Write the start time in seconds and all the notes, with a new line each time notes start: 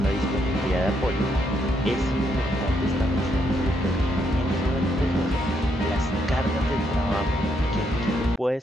0.04 C2 C3 G3 C4, kick, crash
0.19 C2, snare
0.37 C2, kick, ride
0.53 C2 G3 C4, snare
0.57 C3
0.70 C2, kick, ride
0.85 C2, snare
1.03 C2 C3 G3 C4, kick, ride
1.19 C2, snare
1.35 C2 C3 G3 C4, kick, ride
1.52 C2, snare
1.68 C2, kick, ride
1.84 C2 G3 C4, snare
1.89 C3
2.01 C2, kick, ride
2.16 C2, snare
2.34 C2 C3 G3, kick, ride
2.39 C4
2.52 snare
2.67 F1 F2 C3, kick, ride
2.71 F3
2.83 F1, snare
3.00 F1, kick, ride
3.16 F1 C3 F3, snare
3.20 F2
3.33 F1, kick, ride
3.49 F1, snare
3.66 F1 F2 C3, kick, ride
3.70 F3
3.82 F1, snare
3.99 F1 F2 C3 F3, kick, ride
4.15 F1, snare
4.32 F1, kick, ride
4.47 F1 F2 C3 F3, snare
4.64 F1, kick, ride
4.79 F1, snare
4.98 F1 F2 C3 F3, kick, ride
5.15 snare
5.31 D#2 D#3 A#3 D#4, kick, crash
5.46 D#2, snare
5.62 D#2, kick, ride
5.79 D#2 D#3 A#3 D#4, snare
5.95 D#2, kick, ride
6.11 D#2, snare
6.28 D#2 D#3 A#3, kick, ride
6.33 D#4
6.44 D#2, snare
6.61 D#2 D#3 A#3, kick, ride
6.66 D#4
6.76 D#2, snare
6.93 D#2, kick, ride
7.10 D#2 A#3 D#4, snare
7.15 D#3
7.26 D#2, kick, ride
7.43 D#2, snare
7.58 A1 D#3, kick, ride
7.62 A#3 D#4
7.75 snare
7.91 A#1 A#2 F3, kick, ride
7.96 A#3
8.07 A#1, snare
8.24 A#1, kick, ride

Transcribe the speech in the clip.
la disponibilidad de apoyos, es importante establecer desde el comienzo del proceso las cargas de trabajo que el equipo puede